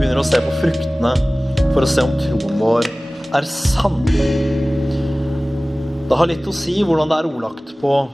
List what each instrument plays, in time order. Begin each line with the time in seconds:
Already playing: fretless electric bass D#2, tine electric piano B3 D#4 E4 D#5
0.32 tine electric piano C#5, finger snap, closed hi-hat
0.74 closed hi-hat
1.15 fretless electric bass C2, kick, closed hi-hat
1.57 fretless electric bass C#2, tine electric piano E3 B3 D#4 C#5, kick, closed hi-hat
2.01 closed hi-hat
2.40 muted fretless electric bass stroke, closed hi-hat
2.82 finger snap, closed hi-hat
3.24 closed hi-hat
3.65 fretless electric bass C2, kick, closed hi-hat
3.99 tine electric piano B3
4.04 fretless electric bass C#2, tine electric piano D#4, kick, crash
4.09 tine electric piano E4
4.14 tine electric piano G#4
4.19 tine electric piano C#5